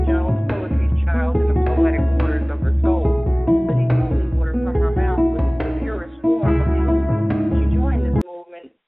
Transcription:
0.00 0.26 C#2 loud
0.07 0.24 E4 medium
0.07 cajon slap soft
0.28 0.69 G#2 loud
0.28 0.45 C#4 medium
0.28 cajon slap soft
0.49 0.66 D#4 medium
0.49 cajon slap loud
0.70 0.91 C#2 loud
0.70 1.10 C#4 medium
0.92 1.33 C#2 loud
0.92 cajon slap soft
1.03 cajon slap soft
1.13 1.30 B3 medium
1.13 cajon slap soft
1.35 1.55 C#2 loud
1.35 1.52 G#4 loud
1.35 cajon slap soft
1.56 1.97 C#2 loud
1.56 1.73 F#4 medium
1.56 cajon slap soft
1.61 cajon slap soft
1.66 cajon slap loud
1.72 cajon slap soft
1.77 1.94 E4 medium
1.98 2.60 C#2 loud
1.98 2.15 C#4 medium
1.98 cajon slap soft
2.19 2.36 D#4 medium
2.19 cajon slap loud
2.41 2.81 C#4 medium
2.62 3.03 C#2 loud
2.62 cajon slap soft
2.84 3.00 E4 medium
2.84 cajon slap soft
3.05 3.25 B1 loud
3.05 3.22 G#4 medium
3.05 cajon slap medium
3.26 3.49 B1 loud
3.26 3.43 F#4 medium
3.26 cajon slap soft
3.33 cajon slap soft
3.40 cajon slap soft
3.47 3.68 F#3 loud
3.47 3.64 E4 loud
3.47 cajon slap soft
3.69 4.02 B2 loud
3.69 3.86 C#4 medium
3.69 cajon slap soft
3.90 4.07 D#4 medium
3.90 cajon slap loud
4.01 4.11 A1 loud
4.11 4.32 B1 loud
4.11 4.51 C#4 medium
4.32 4.73 B1 loud
4.32 cajon slap soft
4.43 cajon slap soft
4.54 4.71 B3 medium
4.54 cajon slap soft
4.75 4.95 B1 loud
4.75 4.92 G#4 loud
4.75 cajon slap soft
4.96 5.37 B1 loud
4.96 5.13 F#4 medium
4.96 cajon slap soft
5.03 cajon slap soft
5.10 cajon slap soft
5.17 5.34 E4 medium
5.17 cajon slap soft
5.39 6.00 B1 loud
5.39 5.56 C#4 medium
5.39 cajon slap medium
5.49 cajon slap soft
5.60 5.77 D#4 medium
5.60 cajon slap loud
5.81 6.21 C#4 medium
6.24 6.41 E4 medium
6.43 6.66 C#2 loud
6.43 6.93 C#3 loud
6.43 6.94 G#3 medium
6.43 6.62 G#4 medium
6.43 cajon slap soft
6.48 6.96 E4 loud
6.66 7.07 C#2 loud
6.66 6.83 F#4 medium
6.66 cajon slap soft
6.74 cajon slap soft
6.81 cajon slap soft
6.88 7.05 E4 medium
6.88 cajon slap soft
7.07 7.50 G#2 loud
7.07 7.41 C#3 medium
7.07 7.42 G#3 medium
7.07 7.26 C#4 medium
7.07 cajon slap soft
7.11 7.43 E4 medium
7.30 7.47 D#4 medium
7.30 cajon slap loud
7.49 7.72 C#2 loud
7.49 8.00 C#3 medium
7.49 8.01 G#3 medium
7.49 7.91 C#4 medium
7.54 8.02 E4 medium
7.73 8.14 C#2 loud
7.73 cajon slap soft
7.84 cajon slap soft
7.94 8.11 B3 medium
7.94 cajon slap soft
8.13 8.21 C#2 loud
8.13 8.21 C#3 loud
8.13 8.21 G#3 medium
8.13 8.21 G#4 loud
8.13 cajon slap soft
8.18 8.21 E4 loud

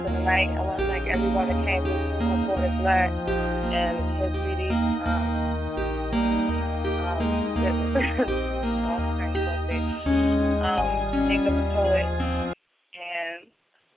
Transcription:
0.07 0.69 D#2 medium
0.07 0.80 D#3 medium
0.07 0.53 A#3 medium
0.07 10.02 D#4 medium
0.07 12.53 D#5 medium
0.07 10.02 G5 medium
0.78 1.40 A#1 medium
0.78 2.75 C#3 medium
0.78 1.02 G4 medium
1.14 1.60 A#3 medium
1.50 2.42 D#2 medium
1.85 2.08 G4 medium
2.20 2.44 A#3 medium
2.56 3.18 D#2 medium
2.56 3.03 A#3 medium
2.92 4.75 F3 medium
3.28 3.89 A#1 medium
3.28 3.51 G4 medium
3.63 4.09 A#3 medium
3.99 4.91 D#2 loud
4.34 4.57 G4 medium
4.70 4.93 A#3 medium
5.06 5.68 D#2 medium
5.06 6.14 D#3 medium
5.06 5.52 A#3 medium
5.77 6.39 A#1 medium
5.77 6.00 G4 medium
6.13 6.51 G3 medium
6.13 6.59 A#3 medium
6.49 7.41 D#2 medium
6.49 7.19 A#3 medium
6.85 7.08 G4 medium
7.19 7.57 G#3 medium
7.19 7.43 A#3 medium
7.55 8.17 D#2 medium
7.55 8.29 A#3 medium
7.55 8.02 A#3 medium
8.27 8.89 A#1 medium
8.27 8.65 C4 medium
8.27 8.51 G4 medium
8.63 9.09 A#3 medium
8.63 9.70 A#3 medium
8.98 9.91 D#2 medium
9.35 9.58 G4 medium
9.71 9.94 A#3 medium
10.06 10.67 D#2 medium
10.06 10.79 G#3 medium
10.06 10.52 C#4 medium
10.06 12.53 F4 medium
10.06 12.53 G#5 medium
10.78 11.39 G#1 medium
10.78 11.87 G3 medium
10.78 11.01 G#5 medium
11.13 11.59 C#4 medium
11.49 12.41 D#2 medium
11.85 12.53 F3 loud
11.85 12.08 G#4 medium
12.20 12.43 C4 medium

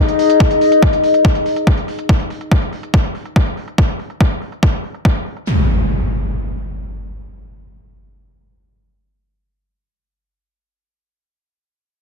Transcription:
0.00 2.09 D#4 medium
0.00 2.09 G#4 medium
0.00 2.09 D#5 medium
0.09 closed hi-hat medium
0.19 open hi-hat loud
0.30 closed hi-hat medium
0.40 kick loud
0.40 closed hi-hat medium
0.51 closed hi-hat medium
0.61 open hi-hat loud
0.72 closed hi-hat medium
0.83 kick loud
0.93 closed hi-hat medium
1.04 open hi-hat loud
1.14 closed hi-hat medium
1.25 kick loud
1.35 closed hi-hat medium
1.46 open hi-hat loud
1.56 closed hi-hat medium
1.67 kick loud
1.67 closed hi-hat medium
1.78 closed hi-hat medium
1.88 open hi-hat loud
1.99 closed hi-hat medium
2.09 kick loud
2.20 closed hi-hat medium
2.30 open hi-hat loud
2.41 closed hi-hat medium
2.52 kick loud
2.62 closed hi-hat medium
2.73 open hi-hat loud
2.83 closed hi-hat medium
2.94 kick loud
3.04 closed hi-hat medium
3.15 open hi-hat loud
3.25 closed hi-hat medium
3.36 kick loud
3.47 closed hi-hat medium
3.57 open hi-hat loud
3.68 closed hi-hat medium
3.78 kick loud
3.89 closed hi-hat medium
3.99 open hi-hat loud
4.10 closed hi-hat medium
4.21 kick loud
4.31 closed hi-hat medium
4.42 open hi-hat loud
4.52 closed hi-hat medium
4.63 kick loud
4.73 closed hi-hat medium
4.84 open hi-hat loud
4.94 closed hi-hat medium
5.05 kick loud
5.16 closed hi-hat medium
5.26 open hi-hat loud
5.37 closed hi-hat medium
5.47 impact medium

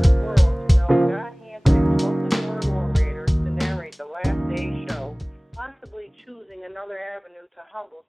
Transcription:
0.00 0.71 C#3 loud
0.00 0.72 F3 medium
0.00 0.72 A#3 medium
0.00 0.73 F4 loud
0.00 closed hi-hat medium
0.05 kick loud
0.37 kick loud
0.37 closed hi-hat loud
0.69 kick medium
0.69 closed hi-hat medium
0.88 1.01 C#3 medium
0.88 1.01 F3 medium
0.88 1.02 A#3 medium
0.88 1.02 F4 loud
1.65 1.95 D#2 loud
1.65 3.77 C#3 loud
1.65 3.77 F#3 medium
1.65 3.78 A#3 medium
1.65 3.78 D#4 loud
1.65 kick loud
1.65 closed hi-hat medium
1.99 closed hi-hat medium
2.31 snare loud
2.31 clap medium
2.31 closed hi-hat medium
2.62 2.92 C#2 medium
2.62 closed hi-hat medium
2.95 kick medium
2.95 closed hi-hat loud
3.27 3.75 D#2 medium
3.27 kick medium
3.27 closed hi-hat medium
3.60 snare loud
3.60 clap medium
3.60 closed hi-hat medium
3.92 closed hi-hat medium
4.24 4.53 D#2 loud
4.24 5.88 C#3 loud
4.24 5.88 F#3 medium
4.24 5.89 A#3 medium
4.24 5.89 D#4 loud
4.24 kick loud
4.24 closed hi-hat medium
4.57 4.75 C#2 medium
4.57 closed hi-hat medium
4.89 5.18 A#1 medium
4.89 snare loud
4.89 clap medium
4.89 closed hi-hat medium
5.20 kick medium
5.20 closed hi-hat medium
5.53 kick medium
5.53 closed hi-hat loud
5.86 kick medium
5.86 closed hi-hat medium
6.05 6.64 C#3 medium
6.05 6.64 F#3 medium
6.05 6.64 A#3 medium
6.05 6.65 D#4 medium
6.18 snare loud
6.18 clap medium
6.18 closed hi-hat medium
6.50 kick medium
6.50 closed hi-hat medium
6.70 6.81 C#2 medium
6.70 kick medium

